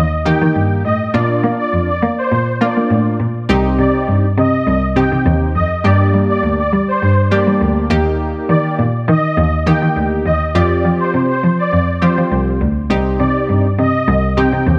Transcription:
Already playing: D#2
0.25 D#3 A#3 D#4 G4 G5
0.41 D#3
0.55 G2
0.85 A2 D#5
1.14 A#2 A#3 D4 F4 D5
1.43 A#3
1.59 D5
1.73 F2
1.88 D5
2.02 A#3
2.18 C5
2.32 A#2
2.61 A#3 D4 F4 D5
2.77 A#3
2.90 A2
3.20 A#2
3.49 C2 C4 D#4 G4
3.78 C3 D5
4.08 G2
4.37 C3 D#5
4.67 C2
4.96 C3 C4 D#4 G4 G5
5.12 C3
5.26 D#2
5.55 F2 D#5
5.84 G2 A#3 D4 G4 D5
6.14 G3
6.29 D5
6.43 D2
6.59 D5
6.73 G3
6.88 C5
7.02 G2
7.31 G3 A#3 D4 G4 D5
7.47 G3
7.61 D2
7.90 D#2 A#3 D#4 G4
8.49 D#3 D5
8.79 A#2
9.08 D#3 D#5
9.37 D#2
9.66 D#3 A#3 D#4 G4 G5
9.82 D#3
9.96 D2
10.26 D#2 D#5
10.55 F2 C4 F4 G4 D5
10.84 F3
11.00 C5
11.14 C3
11.29 C5
11.43 F3
11.59 D5
11.73 F2
12.02 F3 C4 F4 G4 C5
12.18 F3
12.31 C2
12.61 D2
12.90 C2 C4 D#4 G4
13.19 C3 D5
13.49 G2
13.78 C3 D#5
14.08 C2
14.37 C3 C4 D#4 G4 G5
14.53 C3
14.67 D#2

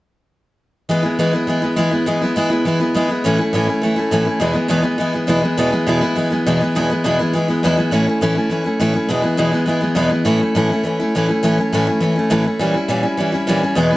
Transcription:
0.89 E3 G#3 B3 E4
1.03 G#3 B3 E4
1.19 E3 G#3 B3 E4
1.33 G#3 B3 E4
1.47 E3 G#3 B3 E4
1.62 G#3 B3 E4
1.76 E3 G#3 B3 E4
1.91 G#3 B3 E4
2.06 E3 G#3 B3 E4
2.22 G#3 B3 E4
2.36 E3 G#3 B3 E4
2.50 G#3 B3 E4
2.65 E3 G#3 B3 E4
2.80 G#3 B3 E4
2.94 E3 G#3 B3 E4
3.09 G#3 B3 E4
3.24 A2 E3 A3 C#4 E4
3.38 A3 C#4 E4
3.53 A2 E3 A3 C#4 E4
3.67 A3 C#4 E4
3.81 E3 A3 C#4 E4
3.96 A3 C#4 E4
4.11 A2 E3 A3 C#4 E4
4.25 A3 C#4 E4
4.40 E2 B2 E3 G#3 B3 E4
4.53 E3 G#3 B3 E4
4.68 E2 B2 E3 G#3 B3 E4
4.82 E3 G#3 B3 E4
4.98 E3 G#3 B3 E4
5.13 E3 G#3 B3 E4
5.27 E2 B2 E3 G#3 B3 E4
5.42 E3 G#3 B3 E4
5.57 E2 B2 E3 G#3 B3 E4
5.71 E3 G#3 B3 E4
5.87 E2 B2 E3 G#3 B3 E4
6.01 E3 G#3 B3 E4
6.15 E3 G#3 B3 E4
6.30 E3 G#3 B3 E4
6.46 E2 B2 E3 G#3 B3 E4
6.60 E3 G#3 B3 E4
6.75 E2 B2 E3 G#3 B3 E4
6.90 E3 G#3 B3 E4
7.04 E2 B2 E3 G#3 B3 E4
7.19 E3 G#3 B3 E4
7.33 E3 G#3 B3 E4
7.48 E3 G#3 B3 E4
7.63 E2 B2 E3 G#3 B3 E4
7.77 E3 G#3 B3 E4
7.91 A2 E3 A3 C#4 E4
8.06 A3 C#4 E4
8.21 A2 E3 A3 C#4 E4
8.35 A3 C#4 E4
8.50 E3 A3 C#4 E4
8.64 A3 C#4 E4
8.80 A2 E3 A3 C#4 E4
8.94 A3 C#4 E4
9.09 E2 B2 E3 G#3 B3 E4
9.22 E3 G#3 B3 E4
9.37 E2 B2 E3 G#3 B3 E4
9.52 E3 G#3 B3 E4
9.66 E3 G#3 B3 E4
9.81 E3 G#3 B3 E4
9.95 E2 B2 E3 G#3 B3 E4
10.09 E3 G#3 B3 E4
10.25 A2 E3 A3 C#4 E4
10.40 A3 C#4 E4
10.55 A2 E3 A3 C#4 E4
10.69 A3 C#4 E4
10.84 E3 A3 C#4 E4
11.00 A3 C#4 E4
11.15 A2 E3 A3 C#4 E4
11.28 A3 C#4 E4
11.43 A2 E3 A3 C#4 E4
11.58 A3 C#4 E4
11.73 A2 E3 A3 C#4 E4
11.87 A3 C#4 E4
12.00 E3 A3 C#4 E4
12.16 A3 C#4 E4
12.30 A2 E3 A3 C#4 E4
12.44 A3 C#4 E4
12.59 A#2 E3 G3 C#4 E4
12.74 G3 C#4 E4
12.88 A#2 E3 G3 C#4 E4
13.03 G3 C#4 E4
13.17 E3 G3 C#4 E4
13.32 G3 C#4 E4
13.47 A#2 E3 G3 C#4 E4
13.62 G3 C#4 E4
13.75 E2 B2 E3 G#3 B3 E4
13.91 B3 E4

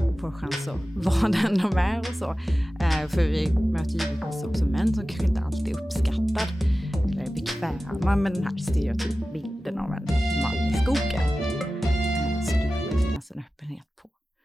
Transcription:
0.09 A1
0.41 C#3
0.52 clap
0.74 A1
0.96 A2
1.07 A2, kick
1.39 E3
1.72 E2, kick
2.04 clap
2.26 C#2
2.37 E2
2.48 A1, kick
2.80 A1, kick
2.91 clap
3.13 D2 D3, kick, closed hi-hat
3.35 F3
3.46 D2, kick, closed hi-hat
3.56 D2 A3
3.78 D4, closed hi-hat
3.89 closed hi-hat
4.00 D5, clap, closed hi-hat
4.22 D3 D4
4.32 closed hi-hat
4.43 C#2 A3
4.54 D2, kick
4.66 F3
4.87 D3, closed hi-hat
4.98 D3
5.09 D2 F3
5.20 D2, kick, closed hi-hat
5.31 A3
5.52 D4, closed hi-hat
5.59 closed hi-hat
5.67 closed hi-hat
5.74 F2 D5, closed hi-hat
5.85 D2
5.96 D2 D4, kick
6.06 closed hi-hat
6.18 A3
6.28 closed hi-hat
6.39 F3, clap, closed hi-hat
6.61 G1 G2, kick, closed hi-hat
6.83 D3
6.94 G2, kick, closed hi-hat
7.04 G1 G3
7.26 A#3, closed hi-hat
7.37 A#2, closed hi-hat
7.47 D4, clap, closed hi-hat
7.69 G1 A#3
7.80 closed hi-hat
7.91 G2 G3
8.02 G2, kick
8.13 D3
8.35 G2 D3, closed hi-hat
8.57 D3
8.67 D2, kick, closed hi-hat
8.78 G3
9.00 A#3, clap, closed hi-hat
9.11 closed hi-hat
9.22 D4
9.43 A#3
9.65 G3
9.87 D3
10.08 D2 D3 A3 F4 F5, kick, closed hi-hat, crash
10.30 F3, closed hi-hat
10.41 closed hi-hat
10.52 D2 A3
10.74 D2 D4 G5, kick
10.96 C#2 D5 F5, clap, closed hi-hat
11.17 D3 D4 E5, kick
11.28 closed hi-hat
11.39 C#2 A3 D5
11.50 D3, closed hi-hat
11.61 F3, cross-stick, closed hi-hat
11.83 D2 D3 F5, kick, closed hi-hat
12.04 F3, closed hi-hat
12.15 closed hi-hat
12.26 A3
12.47 D2 D4 E5, kick
12.70 D5 F5
12.81 D3
12.90 D2 D4 C#5, kick
13.02 closed hi-hat
13.13 A3

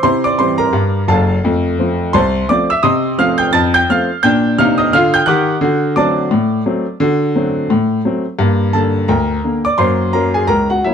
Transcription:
0.03 C3 E4 C5 C6
0.24 D5 D6
0.39 E3 G3 C4 C5 C6
0.58 A#4 A#5
0.73 G2
1.08 F#1 F#2 A4 F5 A5
1.44 F2 A3
1.79 F3 A3 C4
2.13 C2 C5 A5 C6
2.49 F3 A3 C4 D5 D6
2.70 E5 E6
2.83 C3 D#5 C6 D#6
3.18 F3 A3 C4 F5 F6
3.38 G5 G6
3.53 F2 A5 A6
3.74 G5 G6
3.90 F3 A3 C4 F5 F6
4.23 A#2 D4 G5 G6
4.58 C3 D#4 F5 F6
4.78 D#5 D#6
4.93 D3 F4 F5 F6
5.14 G5 G6
5.26 D#3 G4 F#5 D6 F#6
5.61 D3 F#4
5.96 F#3 A3 C4 D5 A5 D6
6.31 A2
6.66 F#3 A3 C4
7.00 D3 F#4
7.36 F#3 A3 C4
7.70 A2
8.05 F#3 A3 C4
8.39 G2 A#3
8.73 D3 A#3 A4 A5
9.08 D2 A#4 G5 A#5
9.44 D3 A#3
9.65 D5 D6
9.78 F#2 A#3 C5 C6
10.13 F#3 A#3 C#4 A#4 A#5
10.34 G#4 G#5
10.47 C#2 A#4 A#5
10.70 F#4 F#5
10.84 F#3 A#3 C#4 E4 E5

